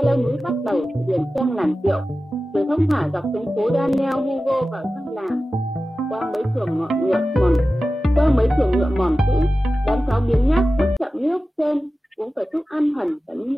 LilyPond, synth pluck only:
\new Staff \with { instrumentName = "Synth pluck" } { \clef bass \time 4/4 \key b \phrygian \tempo 4 = 131 b,8 d8 b8 d'8 b,8 d8 b8 fis8 | g,8 d8 b8 d'8 g,8 d8 b8 g8 | e8 g8 e'8 e''8 e8 g8 e'8 b8 | a,8 e8 c'8 e'8 a,8 e8 c'8 a8 |
b,8 d8 b8 d'8 b,8 d8 b8 fis8 | g,8 d8 b8 d'8 g,8 d8 b8 g8 | }